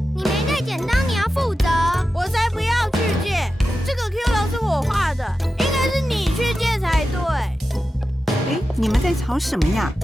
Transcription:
Already playing: D2
0.25 D2, snare, open hi-hat
0.60 C3
0.93 F2, kick, open hi-hat
1.26 E2
1.60 F1, kick, open hi-hat
1.94 F1
2.26 F1, open hi-hat
2.60 F1
2.93 F2, snare, open hi-hat
3.28 F1
3.60 F1, kick, open hi-hat
4.26 F1, kick, open hi-hat
4.61 D2
4.94 F1, open hi-hat
5.28 F1
5.60 F1, snare, open hi-hat
5.94 D2
6.11 snare
6.26 A1, kick, open hi-hat
6.62 B1
6.93 C2, kick, open hi-hat
7.29 C2
7.60 C2, open hi-hat
7.94 C2
8.28 C3, snare, open hi-hat
8.61 C2
8.94 C2, kick, open hi-hat
9.62 C2, kick, open hi-hat
9.96 A1

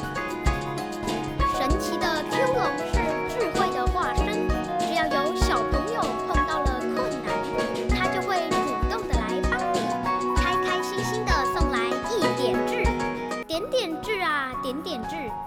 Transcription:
Already playing: C#3 G#3 D#4 F#4 C#5 F5
0.15 F3 G#3 D#4 F4 G#4 C#5, shaker
0.30 G#3 D#4 F4, shaker
0.45 C#3 F3 G#3 D#4 F4 G#4 C#5, kick, shaker
0.61 shaker
0.76 F3 G#3 D#4 F4 D#5
0.92 shaker
1.07 C#3 F3 G#3 D#4 F4, snare, shaker
1.23 shaker
1.38 F3 G#3 D#4 F4 C#5, kick
1.55 shaker
1.70 G#3 D#4 E4 C#5, kick, shaker
1.78 F4
1.85 G#3 D#4 F4, shaker
2.01 F3 G#3 D#4 F4 D#5, shaker
2.16 snare, shaker
2.31 C#3 F3 G#3 D#4 F4 B4 D#5, snare, shaker
2.46 shaker
2.63 F3 G#3 D#4 F4 C#5
2.78 G#3 D#4 F4, shaker
2.93 D#3 A#3 C#4 D#4 F#4 A#4 C#5, kick, shaker
3.08 C#5, shaker
3.25 D#3 A#3 C#4 F#4
3.40 D#5, shaker
3.55 D#3 A#3 C#4 F#4, snare, shaker
3.60 F#4
3.72 shaker
3.86 D#3 A#3 C#4, kick, shaker
3.91 F#4
4.02 shaker
4.17 F#3 A#3 D#4 C#5, kick, shaker
4.33 A#3 C#4 F#4, shaker
4.49 D#3 A#3 C#4 F#4 D#5, kick
4.64 shaker
4.68 F4
4.80 D#3 A#3 C#4, snare, shaker
4.95 shaker
5.10 D#3 A#3 C#4 F#4 C#5
5.25 A#3 C#4 F#4, shaker
5.40 D#3 A#3 C#4 D#4 F#4 A#4 C#5, kick, shaker
5.45 F#4
5.56 shaker
5.71 D#3 A#3 C#4 F#4 D#5, kick
5.87 shaker
6.02 D#3 A#3 C#4 F#4, snare, shaker
6.19 shaker
6.33 D#3 A#3 C#4 F#4 C#5, kick, shaker
6.37 C#5
6.50 shaker
6.66 A#3 D#4 F#4 C#5, kick, shaker
6.81 A#3 C#4 F#4, shaker
6.96 D#3 A#3 C#4 F#4 D#5
7.11 snare, shaker
7.27 D#3 A#3 C#4 F#4 A#4 D#5, snare
7.43 snare
7.58 D#3 A#3 C#4 C#5, snare
7.63 F#4
7.74 A#3 C#4 F#4, snare
7.89 B2 F#3 B3 C#4 F#4 G#4 C#5, kick, shaker
8.04 C#5, shaker
8.21 F#3 B3 C#4 F#4, shaker
8.36 D#5, shaker
8.51 B2 F#3 B3 C#4 F#4, snare, shaker
8.67 shaker
8.81 F#3 B3 C#4 F#4, kick
8.98 shaker
9.13 F#3 B3 C#4 D#4 C#5, kick, shaker
9.29 B3 C#4 F#4, shaker
9.43 F#3 B3 C#4 F#4 D#5, kick, shaker
9.59 F4, shaker
9.74 B2 F#3 B3 C#4, snare, shaker
9.90 shaker
10.04 F#3 B3 C#4 F#4 C#5
10.19 B3 C#4 F#4, shaker
10.35 B2 F#3 B3 C#4 F#4 B4 C#5, kick, shaker
10.52 shaker
10.67 F#3 B3 C#4 F#4 D#5, shaker
10.83 shaker
10.97 B2 F#3 B3 C#4 F#4, snare, shaker
11.14 shaker
11.28 F#3 B3 C#4 F#4 C#5, kick
11.45 shaker
11.60 B3 C#4 F#4 C#5, kick, shaker
11.75 B3 C#4 F#4, shaker
11.91 F#3 B3 C#4 F#4 D#5
12.06 shaker
12.21 B2 F#3 B3 C#4 F#4 B4 D#5, snare, shaker
12.37 shaker
12.52 F#3 B3 D#4 F#4 G#4 C#5 D#5
12.68 F#3 B3 D#4 G#4, shaker
12.84 G#2 D#3 F#3 B3 D#4 G#4 A#4, kick, shaker
12.99 C#5, shaker
13.15 F#3 B3 D#4 G#4
13.31 D#5, shaker

